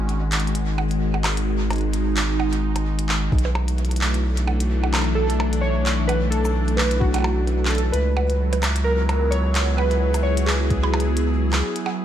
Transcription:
0.00 3.30 G#1 medium
0.00 3.32 D#3 medium
0.00 3.32 G#3 medium
0.00 1.31 C#4 medium
0.00 8.58 F#4 medium
0.09 closed hi-hat medium
0.32 clap loud
0.32 closed hi-hat medium
0.40 closed hi-hat medium
0.47 closed hi-hat medium
0.55 closed hi-hat loud
0.78 percussion blips medium
0.91 closed hi-hat medium
1.14 3.32 D#4 medium
1.14 percussion blips medium
1.24 clap loud
1.24 closed hi-hat medium
1.24 percussion blips medium
1.37 closed hi-hat loud
1.70 closed hi-hat medium
1.70 percussion blips medium
1.73 closed hi-hat soft
1.76 closed hi-hat soft
1.78 closed hi-hat soft
1.81 closed hi-hat soft
1.93 closed hi-hat medium
2.17 clap loud
2.17 closed hi-hat medium
2.40 percussion blips medium
2.53 closed hi-hat medium
2.76 closed hi-hat medium
2.76 percussion blips soft
2.99 closed hi-hat loud
3.09 clap loud
3.32 7.92 B1 medium
3.32 7.94 E3 medium
3.32 kick medium
3.39 closed hi-hat medium
3.45 7.94 A3 medium
3.45 percussion blips medium
3.55 percussion blips medium
3.68 closed hi-hat medium
3.78 closed hi-hat soft
3.85 7.93 D4 medium
3.85 closed hi-hat medium
3.91 closed hi-hat medium
3.96 closed hi-hat medium
4.01 clap loud
4.14 closed hi-hat medium
4.37 closed hi-hat medium
4.47 percussion blips medium
4.60 closed hi-hat medium
4.83 percussion blips medium
4.94 clap loud
4.94 closed hi-hat medium
4.94 percussion blips medium
4.96 closed hi-hat soft
4.96 percussion blips medium
4.99 percussion blips soft
5.01 percussion blips soft
5.04 percussion blips soft
5.15 5.63 A4 loud
5.30 closed hi-hat medium
5.40 percussion blips medium
5.53 closed hi-hat medium
5.61 6.10 C#5 loud
5.86 clap loud
5.86 closed hi-hat medium
6.08 6.18 B4 loud
6.08 closed hi-hat medium
6.08 percussion blips medium
6.30 6.79 A4 loud
6.30 closed hi-hat medium
6.45 percussion blips soft
6.45 shaker medium
6.68 closed hi-hat medium
6.77 7.01 B4 medium
6.77 clap loud
6.91 closed hi-hat medium
7.00 7.66 F#4 medium
7.00 kick medium
7.14 closed hi-hat medium
7.14 percussion blips medium
7.16 percussion blips medium
7.18 percussion blips medium
7.20 percussion blips soft
7.22 percussion blips soft
7.24 percussion blips medium
7.47 closed hi-hat soft
7.65 7.94 A4 medium
7.65 clap loud
7.71 closed hi-hat soft
7.75 closed hi-hat soft
7.78 closed hi-hat medium
7.92 11.63 C#2 medium
7.92 12.04 F#3 loud
7.92 8.58 B4 medium
7.92 closed hi-hat medium
8.17 12.04 E4 medium
8.17 percussion blips loud
8.30 closed hi-hat medium
8.36 12.04 B3 medium
8.53 closed hi-hat medium
8.53 percussion blips medium
8.63 12.04 G#4 medium
8.63 clap loud
8.63 percussion blips medium
8.63 shaker medium
8.76 closed hi-hat medium
8.84 9.33 A#4 loud
9.09 closed hi-hat medium
9.09 percussion blips medium
9.31 9.79 C#5 loud
9.31 closed hi-hat medium
9.55 clap loud
9.55 closed hi-hat medium
9.77 10.20 B4 loud
9.77 percussion blips medium
9.91 closed hi-hat medium
10.14 closed hi-hat medium
10.14 percussion blips soft
10.14 shaker medium
10.23 10.47 C#5 loud
10.37 closed hi-hat medium
10.46 12.04 G#4 medium
10.46 clap loud
10.70 kick medium
10.70 closed hi-hat medium
10.83 percussion blips medium
10.94 percussion blips medium
11.00 closed hi-hat medium
11.17 closed hi-hat medium
11.53 clap loud
11.53 closed hi-hat medium
11.53 percussion blips soft
11.76 closed hi-hat medium
11.86 percussion blips loud

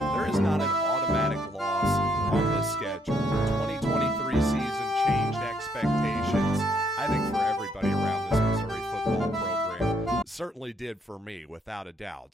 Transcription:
0.00 0.31 C4 medium
0.00 0.35 C5 medium
0.08 0.32 F1 soft
0.15 0.21 E2 soft
0.22 0.27 F2 medium
0.28 0.34 F#2 medium
0.33 0.54 G1 medium
0.33 0.54 G2 medium
0.33 0.54 D3 medium
0.33 0.54 G3 medium
0.33 0.54 A#3 medium
0.33 0.46 A#3 medium
0.33 0.54 G4 medium
0.33 0.45 A#4 medium
0.59 1.29 E4 medium
0.59 1.29 E5 medium
1.08 1.29 D2 medium
1.08 1.29 D2 soft
1.08 1.29 D3 soft
1.08 1.29 G3 soft
1.08 1.29 A#3 soft
1.08 1.29 G4 soft
1.34 1.45 D4 medium
1.34 1.45 D5 medium
1.59 2.29 F4 medium
1.59 2.29 F5 medium
1.82 2.03 G1 soft
1.82 2.03 G1 medium
1.82 2.03 G2 medium
1.82 2.03 D3 soft
1.82 2.03 G3 soft
1.82 2.03 A#3 soft
1.82 2.03 G4 soft
2.08 2.31 G1 soft
2.14 2.20 F#1 soft
2.20 2.26 G1 medium
2.27 2.33 G#1 medium
2.32 2.53 A1 medium
2.32 2.53 A2 medium
2.32 2.53 D3 medium
2.32 2.53 E3 medium
2.32 2.53 A3 medium
2.32 2.53 E4 medium
2.32 2.80 E4 medium
2.32 2.80 E5 medium
2.84 2.95 D4 medium
2.84 2.95 D5 medium
3.07 3.28 E1 medium
3.07 3.28 E1 soft
3.07 3.28 E2 soft
3.07 3.28 D3 soft
3.07 3.28 E3 soft
3.07 3.28 A3 soft
3.07 3.79 C#4 medium
3.07 3.28 E4 soft
3.07 3.80 C#5 medium
3.31 3.53 A1 medium
3.31 3.53 A2 medium
3.31 3.52 C#3 medium
3.31 3.53 E3 medium
3.31 3.53 A3 medium
3.31 3.53 E4 medium
3.81 4.03 E1 soft
3.81 4.03 E2 soft
3.81 4.03 C#3 soft
3.81 4.03 E3 soft
3.81 4.03 A3 soft
3.81 4.03 E4 soft
3.81 4.30 E4 medium
3.81 4.30 E5 medium
4.32 4.54 D2 medium
4.32 4.54 D3 medium
4.32 4.54 F3 medium
4.32 4.54 A3 medium
4.32 4.57 D4 medium
4.32 4.54 E4 medium
4.32 4.57 D5 medium
4.58 5.30 G4 medium
4.58 5.29 G5 medium
5.08 5.29 A1 medium
5.08 5.29 A1 soft
5.08 5.29 A2 soft
5.08 5.29 D3 soft
5.08 5.29 F3 soft
5.08 5.29 A3 soft
5.08 5.29 E4 soft
5.34 5.57 F4 medium
5.34 5.59 F5 medium
5.58 5.81 A4 medium
5.58 5.81 A5 medium
5.82 6.04 D2 medium
5.82 6.04 D2 soft
5.82 6.03 D3 soft
5.82 6.03 F3 soft
5.82 6.04 A3 soft
5.82 6.04 E4 soft
5.82 6.30 F4 medium
5.82 6.35 F5 medium
6.09 6.32 F1 soft
6.14 6.20 E2 soft
6.20 6.26 F2 medium
6.27 6.33 F#2 medium
6.33 6.53 G1 medium
6.33 6.54 G1 medium
6.33 6.54 G2 medium
6.33 6.54 D3 medium
6.33 6.54 G3 medium
6.33 6.54 B3 medium
6.33 6.56 D4 medium
6.33 6.54 G4 medium
6.33 6.56 D5 medium
6.58 7.28 A4 medium
6.58 7.29 A5 medium
7.08 7.28 D2 medium
7.08 7.29 D3 soft
7.08 7.28 G3 soft
7.08 7.29 B3 soft
7.08 7.29 G4 soft
7.33 7.55 G4 medium
7.33 7.55 G5 medium
7.58 7.68 B4 medium
7.58 7.69 B5 medium
7.81 8.02 G1 medium
7.81 8.03 G1 medium
7.81 8.03 G2 soft
7.81 8.03 D3 soft
7.81 8.03 G3 soft
7.81 8.03 B3 soft
7.81 8.28 G4 medium
7.81 8.03 G4 soft
7.81 8.33 G5 medium
8.31 8.52 A1 medium
8.31 8.52 A2 medium
8.31 8.52 E3 medium
8.31 8.52 A3 medium
8.31 8.52 C#4 medium
8.31 8.54 E4 medium
8.31 8.52 A4 medium
8.31 8.55 E5 medium
8.56 8.62 A4 medium
8.56 8.62 A5 medium
8.69 9.15 G4 medium
8.69 9.15 G5 medium
9.05 9.26 E1 medium
9.05 9.27 E1 soft
9.05 9.27 E2 medium
9.05 9.26 E3 soft
9.05 9.26 A3 soft
9.05 9.27 C#4 soft
9.05 9.27 A4 soft
9.20 9.25 F4 medium
9.20 9.25 F5 medium
9.32 9.66 E4 medium
9.32 9.70 E5 medium
9.69 9.74 F4 medium
9.69 9.75 F5 medium
9.79 10.00 A1 soft
9.79 10.01 A1 soft
9.79 10.01 A2 soft
9.79 10.01 E3 soft
9.79 10.01 A3 soft
9.79 10.01 C#4 soft
9.79 9.91 G4 medium
9.79 10.01 A4 soft
9.79 9.92 G5 medium
10.04 10.23 C2 soft
10.04 10.23 F4 medium
10.04 10.23 F5 medium
10.11 10.17 B1 soft
10.17 10.23 C2 medium

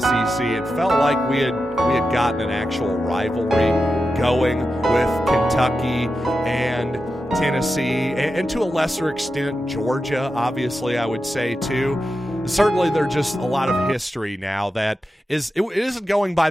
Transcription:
0.03 1.73 A1 medium
0.03 0.86 F#5 medium
0.03 0.86 B5 medium
0.03 0.86 D#6 loud
0.03 0.89 F#6 loud
0.27 0.60 C#4 medium
0.48 0.81 A4 medium
0.70 1.03 B3 medium
0.90 1.25 C#4 medium
0.90 1.73 E5 medium
0.90 1.73 A5 medium
0.90 1.73 C#6 medium
0.90 1.77 E6 loud
1.13 1.46 B3 soft
1.35 1.69 A4 medium
1.58 1.91 B3 medium
1.78 2.12 E2 medium
1.78 2.60 C#5 medium
1.78 2.60 F#5 medium
1.78 2.60 A5 medium
1.78 2.64 C#6 loud
2.02 2.35 C#4 medium
2.24 2.56 A4 medium
2.45 2.77 B3 medium
2.65 2.98 C#4 medium
2.86 3.20 B3 medium
3.09 3.43 A4 medium
3.29 3.51 B3 medium
3.51 5.30 E1 medium
3.51 5.30 E2 medium
3.51 3.94 G#4 medium
3.51 4.83 C#5 medium
3.51 4.83 E5 medium
3.51 4.83 G#5 loud
3.74 4.09 D#4 medium
3.95 4.31 G#4 medium
4.18 4.54 A#3 medium
4.40 4.77 D#4 medium
4.62 5.00 A#3 soft
4.84 5.23 G#4 medium
4.84 5.28 B4 medium
4.84 5.28 E5 medium
4.84 5.28 G#5 medium
4.84 5.31 B5 loud
5.07 5.45 A#3 medium
5.27 5.69 B2 medium
5.27 6.23 C#5 medium
5.27 6.23 F#5 medium
5.27 6.23 A#5 medium
5.27 6.27 C#6 loud
5.53 5.93 D#4 medium
5.79 6.18 G#4 soft
6.02 6.43 A#3 soft
6.25 6.69 D#4 soft
6.25 7.30 B4 medium
6.25 7.30 E5 medium
6.25 7.30 G#5 medium
6.25 7.33 B5 loud
6.52 6.96 A#3 soft
6.78 7.23 G#4 medium
7.06 7.35 A#3 soft
7.31 9.46 F#1 medium
7.31 9.46 F#2 medium
7.31 11.03 A#4 medium
7.31 11.03 D#5 medium
7.31 11.03 F#5 medium
7.31 11.06 A#5 medium
7.61 8.06 D#4 soft
7.89 8.33 G#4 medium
8.17 8.60 C#4 soft
8.43 8.87 D#4 soft
8.72 9.15 C#4 soft
8.98 9.41 G#4 medium
9.26 9.68 C#4 soft
9.52 9.93 C#3 soft
9.78 10.19 D#4 soft
10.03 10.45 G#4 soft
10.30 10.71 C#4 soft
10.56 10.98 D#4 soft
10.82 11.25 C#4 soft
11.09 11.50 G#4 soft
11.37 11.61 C#4 soft
11.62 13.65 B1 medium
11.95 12.46 F#3 soft
12.28 12.60 E3 soft
12.58 13.18 F#3 medium
12.58 13.65 G#4 medium
12.58 13.68 G#5 loud
12.97 13.55 D#4 soft
13.34 13.90 F#3 medium
13.67 13.93 F#2 medium
13.67 13.93 D#5 medium
13.67 13.93 D#6 loud

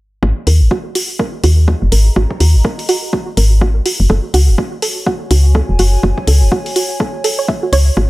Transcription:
0.23 0.32 G#1 loud
0.23 0.26 F#4 medium
0.23 5.05 G#4 medium
0.23 kick loud
0.47 0.63 D#2 medium
0.47 0.52 A#4 medium
0.47 open hi-hat loud
0.56 4.64 D#5 medium
0.61 0.68 G#1 medium
0.71 0.76 F#4 loud
0.71 kick loud
0.95 0.98 F#4 medium
0.95 open hi-hat loud
1.19 1.25 A#4 medium
1.19 kick loud
1.44 1.75 D#2 loud
1.44 1.49 F#4 loud
1.44 3.86 A#5 medium
1.44 open hi-hat loud
1.68 1.71 F#4 medium
1.68 kick loud
1.82 1.89 F#1 medium
1.92 2.10 G#1 medium
1.92 1.97 A#4 medium
1.92 open hi-hat loud
2.16 2.26 G#1 loud
2.16 2.21 F#4 loud
2.16 kick loud
2.31 kick medium
2.40 2.56 D#2 medium
2.40 2.44 F#4 medium
2.40 open hi-hat loud
2.55 2.61 G#1 medium
2.65 2.70 A#4 medium
2.65 kick loud
2.79 open hi-hat medium
2.89 2.94 F#4 loud
2.89 open hi-hat loud
3.13 3.16 F#4 medium
3.13 kick loud
3.37 3.80 G#1 loud
3.37 3.42 A#4 medium
3.37 open hi-hat loud
3.61 3.67 F#4 medium
3.61 kick loud
3.86 8.10 F#4 medium
3.86 3.89 F#4 medium
3.86 open hi-hat loud
4.00 4.07 F#1 medium
4.05 8.10 C#5 medium
4.10 4.19 F#1 medium
4.10 4.15 A4 medium
4.10 kick loud
4.34 4.50 C#2 medium
4.34 4.39 F#4 loud
4.34 open hi-hat loud
4.48 4.55 F#1 loud
4.58 4.61 F#4 medium
4.58 kick loud
4.79 4.88 A4 medium
4.79 8.10 G#5 medium
4.79 open hi-hat loud
5.07 5.12 F#4 loud
5.07 kick loud
5.31 5.62 C#2 loud
5.31 5.34 F#4 medium
5.31 open hi-hat loud
5.55 5.60 A4 medium
5.55 kick loud
5.69 5.76 E1 medium
5.79 5.97 F#1 medium
5.79 5.84 F#4 loud
5.79 open hi-hat loud
6.03 6.13 F#1 medium
6.03 6.06 F#4 medium
6.03 kick loud
6.18 kick medium
6.27 6.43 C#2 medium
6.27 6.33 A4 medium
6.27 open hi-hat loud
6.42 6.48 F#1 medium
6.52 6.57 F#4 loud
6.52 kick loud
6.66 open hi-hat medium
6.76 6.79 F#4 medium
6.76 open hi-hat loud
7.00 7.05 A4 medium
7.00 kick loud
7.24 7.29 A4 medium
7.24 open hi-hat loud
7.39 7.41 C#5 medium
7.48 7.52 E5 medium
7.48 kick loud
7.63 7.66 F#4 medium
7.73 7.90 C#2 medium
7.73 7.78 C#5 loud
7.73 open hi-hat loud
7.97 8.07 G#1 medium
7.97 8.00 F#4 medium
7.97 8.10 G#4 medium
7.97 kick loud

